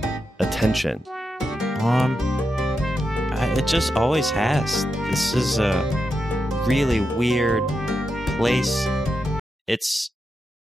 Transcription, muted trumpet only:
\new Staff \with { instrumentName = "Muted trumpet" } { \time 4/4 \key g \minor \tempo 4 = 153 r2 r8 fis'4 g'8~ | g'8 bes'4 c''8 d''4 c''8 a'8~ | a'8 g'8 a'4. fis'4 g'8~ | g'8 bes'4 c''8 d''4 c''8 a'8~ |
a'8 g'8 a'4. r4 g'8~ | g'8 bes'4 c''8 d''4 c''8 a'8 | }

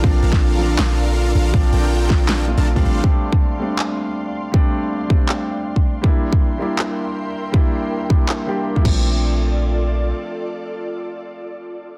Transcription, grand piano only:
\new Staff \with { instrumentName = "Grand piano" } { \time 4/4 \key bes \lydian \tempo 4 = 160 <f c' d'>4. <f c' d'>2~ <f c' d'>8 | <f c' d'>4. <f c' d'>4 <f a c' f'>8. <g a c' d'>8. | <g a c' d'>4. <g a c' d'>2~ <g a c' d'>8 | <g a c' d'>4. <g a c' d'>2~ <g a c' d'>8 |
<g bes d' e'>4. <g bes d' e'>2~ <g bes d' e'>8 | <g bes d' e'>4. <g bes d' e'>4 <g bes d' g'>8. <g bes d' e'>16 <f a c' d'>8~ | <f a c' d'>1~ | <f a c' d'>1 | }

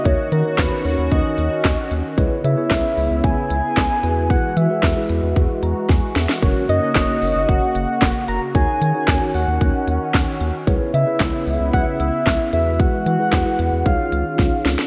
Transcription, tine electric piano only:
\new Staff \with { instrumentName = "Tine electric piano" } { \time 4/4 \key cis \dorian \tempo 4 = 113 << { r1 | r1 | r2 r8 ais''8 gis''8 e''8 | r1 |
r1 | r1 | r1 | } \\ { <dis' fis' ais' cis''>8. <dis' fis' ais' cis''>8 <dis' fis' ais' cis''>4.~ <dis' fis' ais' cis''>16 r4 | <e' gis' b' cis''>8 <e' gis' b' cis''>16 <e' gis' b' cis''>4.~ <e' gis' b' cis''>16 r4 <e' fis' gis' b'>8~ | <e' fis' gis' b'>8 r16 <e' fis' gis' b'>8 <e' fis' gis' b'>4.~ <e' fis' gis' b'>16 r4 | <cis' fis' ais' cis''>8 <cis' fis' ais' cis''>16 <cis' fis' ais' cis''>4.~ <cis' fis' ais' cis''>16 r4. |
<dis' fis' ais' cis''>8. <dis' fis' ais' cis''>8 <dis' fis' ais' cis''>4.~ <dis' fis' ais' cis''>16 r4 | <e' gis' b' cis''>8 <e' gis' b' dis''>16 <e' gis' b' cis''>4.~ <e' gis' b' cis''>16 r4 <e' fis' gis' b'>8~ | <e' fis' gis' b'>8 r16 <e' fis' gis' b'>8 <e' fis' gis' b'>8. <dis' eis' gis' cis''>4.~ <dis' eis' gis' cis''>16 r16 | } >> }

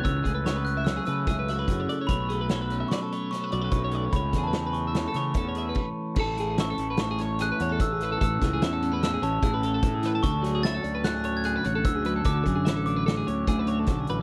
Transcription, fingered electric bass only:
\new Staff \with { instrumentName = "Fingered electric bass" } { \clef bass \time 5/4 \key a \major \tempo 4 = 148 cis,8 cis,2 cis8 cis,4 fis,8 r8 | b,,2 r4. b,,8 b,,4 | cis,8 e,2 cis8 e,4 r4 | a,,4. a,,2 e,8 a,,4 |
a,,8 cis,8 e,4. a,,8 a,,4 a,4 | d,4. d,2 a,,8 d,4 | d,8 fis,8 a,,4. d,8 d,4 b,,8 a,,8 | }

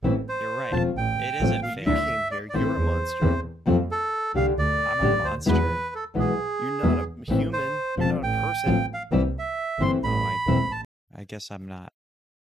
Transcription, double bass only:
\new Staff \with { instrumentName = "Double bass" } { \clef bass \time 4/4 \key a \minor \tempo 4 = 132 a,,8 r4 e,,8 a,,8 r8 a,,8 r8 | d,8 r4 a,,8 e,8 r8 e,8 r8 | f,8 r4 c,8 d,8 r8 a,,8 d,8 | e,8 r4 b,,8 r4 e,8 r8 |
a,,8 r4 e,,8 a,,8 r8 a,,8 r8 | c,8 r4 g,,8 a,,8 r8 e,,8 a,,8 | }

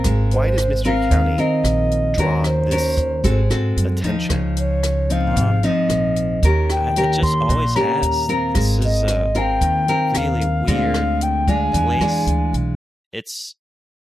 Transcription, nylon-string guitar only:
\new Staff \with { instrumentName = "Nylon-string guitar" } { \time 4/4 \key aes \lydian \tempo 4 = 113 << { <c' f' bes'>4. <c' f' bes'>4 <c' f' bes'>4. | <des' ges' bes'>4 <des' ges' bes'>4 <c' ges' a'>8 <c' ges' a'>4 <f ees'>8~ | <f ees'>4. <f c' ees'>4 <f c' ees'>4. | <des' g' bes'>4 <des' g' bes'>4 r8 <des' g' bes'>4 <c' f' bes'>8~ |
<c' f' bes'>4. <c' f' bes'>4 <c' f' bes'>4. | <aes c' f'>4. <aes d' f'>4 <gis d' f'>4. | } \\ { aes2 ees2 | ees2 aes2 | des2 aes,2 | ees2 bes,2 |
aes2 ees2 | d2 e2 | } >> }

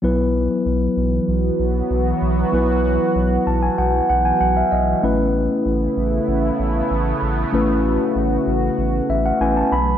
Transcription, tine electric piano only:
\new Staff \with { instrumentName = "Tine electric piano" } { \time 4/4 \key a \lydian \tempo 4 = 96 << { r1 | r4. a''16 gis''16 fis''8 fis''16 gis''16 fis''16 e''16 dis''8 | r1 | r2 r8 e''16 fis''16 gis''16 a''16 b''8 | } \\ { <fis b e' b'>1 | <fis b e' b'>1 | <a cis' e' b'>1 | <a cis' e' b'>2. <a cis' e' b'>8 r8 | } >> }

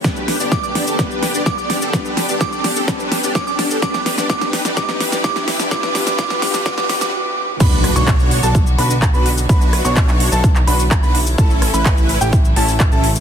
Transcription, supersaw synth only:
\new Staff \with { instrumentName = "Supersaw synth" } { \time 4/4 \key b \minor \tempo 4 = 127 <d' g' b'>8. <d' g' d''>4 <d' g' a'>16 <d' g' b'>8. <d' g' d''>4 <d' g' a'>16 | <d' g' b'>8. <d' g' d''>4 <d' g' a'>16 <d' g' b'>8. <d' g' d''>4 <d' g' a'>16 | <d' g' b'>8. <d' g' d''>16 <d' g' b'>8. <d' g' d''>16 <d' g' b'>8. <d' g' d''>16 <d' g' b'>8. <d' g' d''>16 | <d' g' b'>8 <d' g' b'>8 <d' g' b'>8 <d' g' b'>8 <d' g' b'>8 <d' g' b'>8 r4 |
<d' fis' b'>8. <d' fis' cis''>4 <d' fis' a'>16 r8 <d' fis' b'>16 r8 <d' fis' b'>16 r8 | <d' fis' b'>8. <d' fis' cis''>4 <d' fis' a'>16 r8 <d' fis' b'>16 r8 <d' fis' b'>16 r8 | <cis' e' a'>8. <cis' e' b'>4 <cis' e' g'>16 r8 <cis' e' a'>16 r8 <cis' e' a'>16 r8 | }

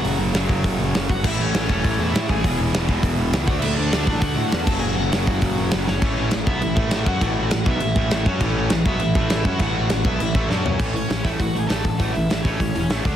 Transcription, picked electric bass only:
\new Staff \with { instrumentName = "Picked electric bass" } { \clef bass \time 4/4 \key fis \minor \tempo 4 = 201 fis,,8 fis,,8 fis,,8 fis,,8 fis,,8 fis,,8 fis,,8 fis,,8 | a,,8 a,,8 a,,8 e,,8 a,,8 e,8 a,8 a,,8 | e,,8 e,,8 e,,8 e,,8 e,,8 e,,8 cis,8 d,8 | d,8 d,8 d,8 a,,8 d,8 a,8 e,8 fis,,8 |
fis,,8 fis,,8 fis,,8 fis,,8 fis,,8 fis,,8 fis,,8 fis,,8 | \key a \major a,,4 a,,8 b,,8 a,,8 a,,4 fis,8 | a,,4 a,,8 b,,8 a,,8 a,,4 fis,8 | a,,4 a,,8 b,,8 a,,8 a,,4 fis,8 |
a,,4 a,,8 b,,8 a,,8 a,,8 fis,4 | a,,4 a,,8 a,,8 a,,8 a,,8 a,,4 | a,,8 a,,8 a,,8 a,,8 a,,8 e,,8 a,,8 d,8 | }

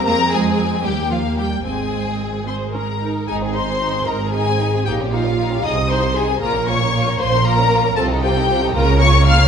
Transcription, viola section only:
\new Staff \with { instrumentName = "Viola section" } { \time 6/8 \key aes \major \tempo 4. = 77 << { <aes c'>4. bes4. | <aes c'>4. c''8 bes'4 | aes'8 c''4 bes'8 aes'4 | g'8 f'4 ees''8 c''8 aes'8 |
bes'8 des''4 c''8 bes'4 | a'8 g'4 bes'8 des''8 f''8 | } \\ { r2. | r4. c'8 des'8 ees'8 | r2. | r2. |
r2. | r2. | } >> }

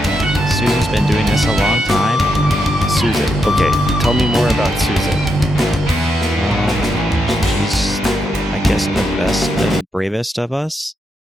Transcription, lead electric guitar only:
\new Staff \with { instrumentName = "Lead electric guitar" } { \time 4/4 \key g \lydian \tempo 4 = 98 e''16 fis''16 a''4. fis''16 e''16 fis''8 d'''4~ | d'''4 r8 d'''4 b''8 a''8 g''8~ | g''8 r2. r8 | r1 | }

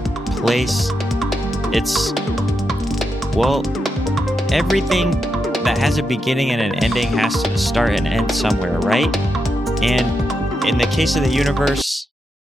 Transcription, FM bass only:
\new Staff \with { instrumentName = "FM bass" } { \clef bass \time 4/4 \key g \minor \tempo 4 = 142 g,,16 r16 g,,16 r8. g,4 g,,16 g,,8. g,,16 r16 | g,,16 r16 g,,16 r8. g,4 g,,16 g,,8. g,,16 r16 | g,,16 r16 g,,16 r8. g,4 g,,16 g,,8. g,,16 r16 | g,,16 r16 g,,16 r8. g,8 r2 |
g,,16 r16 g,,16 r8. g,8 g,,8. g,,4~ g,,16 | g,,16 r16 g,,16 r8. g,8 g,,8. g,,4~ g,,16 | g,,16 r16 g,,16 r8. g,8 g,,8. g,,4~ g,,16 | }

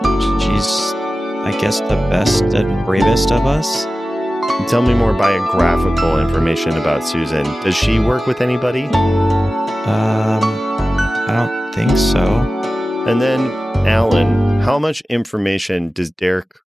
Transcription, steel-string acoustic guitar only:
\new Staff \with { instrumentName = "Steel-string acoustic guitar" } { \time 4/4 \key fis \minor \tempo 4 = 81 <fis a'>8 cis'8 <cis' d' a'>4 <cis' d' a'>8 d'8 g4 | <fis a'>8 cis'8 <cis' e' a'>4 <cis' e' a'>8 e'8 a'8 e8 | <e gis'>8 b8 <b d' gis'>4 <b d' gis'>8 d'8 gis'4 | <fis a'>8 cis'8 <cis' e' a'>4 <cis' e' a'>8 e'8 a'4 |
<fis a'>8 cis'8 <cis' d' a'>4 <cis' d' a'>8 d'8 g4 | }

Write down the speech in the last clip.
she's, I guess, the best and bravest of us. Tell me more biographical information about Susan. Does she work with anybody? Um, I don't think so. And then, Alan, how much information does Derek